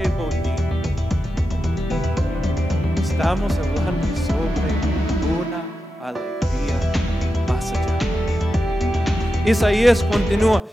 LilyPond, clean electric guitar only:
\new Staff \with { instrumentName = "Clean electric guitar" } { \clef bass \time 4/4 \key e \minor \tempo 4 = 113 e16 g16 b16 e'16 e16 g16 b16 e'16 e16 g16 b16 e'16 e16 g16 b16 e'16 | d16 e16 g16 c'16 d16 e16 g16 c'16 d16 e16 g16 c'16 d16 e16 g16 c'16 | d16 e16 fis16 a16 d16 e16 fis16 a16 r2 | e16 g16 b16 e'16 e16 g16 b16 e'16 e16 g16 b16 e'16 e16 g16 b16 e'16 |
e16 g16 b16 e'16 e16 g16 b16 e'16 e16 g16 b16 e'16 e16 g16 b16 e'16 | }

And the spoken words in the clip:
el botín. Estamos hablando sobre una alegría más allá. Isaías continúa,